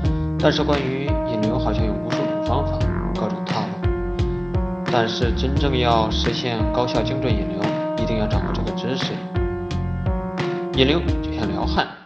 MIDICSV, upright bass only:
0, 0, Header, 1, 2, 480
1, 0, Start_track
1, 0, Key_signature, -6, "minor"
1, 0, Tempo, 689655
1, 34, Time_signature, 4, 2, 24, 8
1, 8189, End_track
2, 0, Start_track
2, 0, Title_t, "Upright bass"
2, 0, Program_c, 0, 32
2, 35, Note_on_c, 0, 39, 100
2, 351, Note_off_c, 0, 39, 0
2, 411, Note_on_c, 0, 37, 86
2, 501, Note_off_c, 0, 37, 0
2, 999, Note_on_c, 0, 34, 96
2, 1201, Note_off_c, 0, 34, 0
2, 1719, Note_on_c, 0, 29, 95
2, 1921, Note_off_c, 0, 29, 0
2, 1955, Note_on_c, 0, 30, 109
2, 2159, Note_off_c, 0, 30, 0
2, 2678, Note_on_c, 0, 30, 82
2, 2881, Note_off_c, 0, 30, 0
2, 2918, Note_on_c, 0, 29, 95
2, 3121, Note_off_c, 0, 29, 0
2, 3639, Note_on_c, 0, 37, 91
2, 3875, Note_off_c, 0, 37, 0
2, 3875, Note_on_c, 0, 39, 101
2, 4191, Note_off_c, 0, 39, 0
2, 4250, Note_on_c, 0, 37, 81
2, 4340, Note_off_c, 0, 37, 0
2, 4837, Note_on_c, 0, 34, 93
2, 5040, Note_off_c, 0, 34, 0
2, 5558, Note_on_c, 0, 29, 95
2, 5760, Note_off_c, 0, 29, 0
2, 5794, Note_on_c, 0, 30, 110
2, 5998, Note_off_c, 0, 30, 0
2, 6517, Note_on_c, 0, 30, 80
2, 6720, Note_off_c, 0, 30, 0
2, 6759, Note_on_c, 0, 29, 96
2, 6961, Note_off_c, 0, 29, 0
2, 7478, Note_on_c, 0, 37, 90
2, 7715, Note_off_c, 0, 37, 0
2, 7715, Note_on_c, 0, 39, 102
2, 8031, Note_off_c, 0, 39, 0
2, 8091, Note_on_c, 0, 37, 84
2, 8181, Note_off_c, 0, 37, 0
2, 8189, End_track
0, 0, End_of_file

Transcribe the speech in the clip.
但是关于引流，好像有无数种方法，各种套路。但是真正要实现高效精准引流，一定要掌握这个知识。引流就像撩汉，